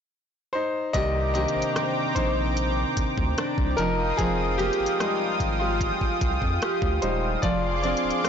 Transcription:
0.53 0.92 D#4 medium
0.53 0.95 C5 medium
0.93 1.46 C2 loud
0.93 3.86 C3 medium
0.93 3.74 D#3 medium
0.93 3.74 A#3 medium
0.93 1.33 G4 medium
0.93 3.75 C5 medium
0.93 3.75 D5 medium
0.93 1.32 D#5 loud
0.93 3.75 G5 medium
0.93 3.75 A#5 medium
0.93 3.75 D6 medium
0.93 kick loud
0.93 closed hi-hat medium
1.34 1.75 D#3 medium
1.34 3.87 A#3 medium
1.34 3.36 D4 medium
1.34 2.12 G4 medium
1.34 2.18 D#5 loud
1.34 closed hi-hat soft
1.48 closed hi-hat soft
1.56 1.64 A#1 soft
1.62 closed hi-hat medium
1.76 3.78 D#3 medium
1.76 cross-stick loud
1.76 closed hi-hat medium
2.15 2.85 A#1 medium
2.15 3.34 D#4 medium
2.15 3.33 C5 medium
2.15 kick medium
2.15 closed hi-hat medium
2.57 closed hi-hat medium
2.97 3.05 D2 soft
2.97 kick medium
2.97 closed hi-hat medium
3.18 3.35 D2 medium
3.18 kick medium
3.38 3.86 D4 medium
3.38 cross-stick loud
3.38 closed hi-hat medium
3.58 3.75 C2 medium
3.58 kick medium
3.77 4.13 F1 loud
3.77 4.18 F3 medium
3.77 4.16 D#4 medium
3.77 7.39 F4 medium
3.77 4.19 A#4 loud
3.77 7.39 F5 medium
3.77 7.39 G5 medium
3.77 7.39 D#6 medium
3.77 closed hi-hat medium
4.17 4.71 F1 loud
4.17 7.43 F3 medium
4.17 4.57 C4 medium
4.17 4.60 G#4 loud
4.17 kick loud
4.17 closed hi-hat medium
4.58 4.99 G#3 medium
4.58 5.57 A#3 medium
4.58 7.51 D#4 medium
4.58 5.63 G4 loud
4.58 6.61 G4 medium
4.58 closed hi-hat soft
4.73 closed hi-hat soft
4.80 4.88 G#1 soft
4.86 closed hi-hat medium
4.99 6.17 G3 medium
4.99 7.83 G#3 medium
4.99 5.60 G#3 medium
4.99 6.18 D#4 medium
4.99 cross-stick loud
4.99 closed hi-hat medium
5.40 5.92 G#1 medium
5.40 kick medium
5.40 closed hi-hat medium
5.59 6.38 G#3 medium
5.59 6.37 F4 medium
5.81 kick medium
5.81 closed hi-hat medium
6.01 kick medium
6.21 6.39 C2 medium
6.21 kick medium
6.21 closed hi-hat medium
6.42 6.59 F2 loud
6.42 kick medium
6.62 7.51 G4 medium
6.62 cross-stick loud
6.62 closed hi-hat medium
6.82 6.99 D2 medium
6.82 kick medium
7.02 7.37 D#1 medium
7.02 7.39 G3 soft
7.02 7.39 G#3 soft
7.02 7.41 D#4 medium
7.02 7.44 C5 medium
7.02 closed hi-hat medium
7.42 7.95 F1 loud
7.42 8.28 F3 medium
7.42 7.81 F4 medium
7.42 8.28 G#4 medium
7.42 7.81 D5 medium
7.42 8.28 F5 medium
7.42 8.28 C6 medium
7.42 8.28 D6 medium
7.42 kick loud
7.42 closed hi-hat medium
7.83 8.24 C4 medium
7.83 8.28 D4 medium
7.83 8.28 F4 medium
7.83 8.28 G#4 medium
7.83 8.28 D5 medium
7.83 closed hi-hat soft
7.97 closed hi-hat soft
8.04 8.12 D1 soft
8.11 closed hi-hat medium
8.24 8.28 C4 medium
8.24 cross-stick loud
8.24 closed hi-hat medium

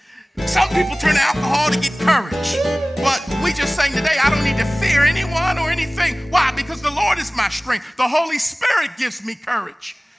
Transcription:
0.37 1.15 A1 medium
0.37 0.58 E3 medium
0.37 0.58 G3 medium
0.37 0.58 C4 medium
0.37 0.58 E4 medium
0.37 0.58 A4 medium
0.42 0.58 C5 medium
0.62 0.73 E5 medium
0.70 0.81 E3 medium
0.70 0.81 G3 medium
0.70 0.81 C4 medium
0.70 0.81 E4 loud
0.70 0.81 A4 medium
0.75 0.92 G5 medium
0.92 1.04 F5 medium
1.03 1.13 E3 medium
1.03 1.14 G3 medium
1.03 1.13 C4 medium
1.03 1.14 E4 medium
1.03 1.14 A4 medium
1.03 1.25 E5 medium
1.25 2.20 D#5 medium
1.34 2.12 B1 medium
1.34 1.54 B2 medium
1.34 1.55 F#3 medium
1.34 1.55 A3 medium
1.34 1.55 D#4 medium
1.34 1.55 F#4 medium
1.66 1.77 B2 medium
1.66 1.77 F#3 medium
1.66 1.77 A3 medium
1.66 1.78 D#4 medium
1.66 1.78 F#4 medium
1.99 2.10 B2 medium
1.99 2.10 F#3 medium
1.99 2.10 A3 medium
1.99 2.10 D#4 medium
1.99 2.10 F#4 medium
2.31 3.09 E2 medium
2.31 2.51 E3 medium
2.31 2.51 B3 medium
2.31 2.51 D4 medium
2.31 2.52 G#4 medium
2.31 2.50 B4 medium
2.53 2.94 D5 medium
2.64 2.74 E3 medium
2.64 2.74 B3 medium
2.64 2.75 D4 medium
2.64 2.75 G#4 medium
2.97 3.07 E3 medium
2.97 3.07 B3 medium
2.97 3.07 D4 medium
2.97 3.07 G#4 medium
2.97 3.02 E5 medium
3.17 3.22 G#5 loud
3.27 4.05 A1 medium
3.27 3.48 E3 medium
3.27 3.49 G3 medium
3.27 3.49 C4 medium
3.27 3.49 E4 medium
3.27 3.49 A4 medium
3.27 3.90 A5 loud
3.61 3.71 E3 medium
3.61 3.72 G3 medium
3.61 3.72 C4 medium
3.61 3.72 E4 medium
3.61 3.72 A4 medium
3.93 4.03 E3 medium
3.93 4.04 G3 medium
3.93 4.03 C4 medium
3.93 4.04 E4 medium
3.93 4.04 A4 medium
4.24 7.64 A1 medium
4.24 7.74 A2 medium
4.24 7.75 E3 medium
4.24 7.76 G3 medium
4.24 7.76 C4 medium
4.24 7.77 E4 medium
4.24 7.78 A4 loud

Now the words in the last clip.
Some people turn to alcohol to get courage. But we just saying today, I don't need to fear anyone or anything. Why? Because the Lord is my strength. The Holy Spirit gives me courage.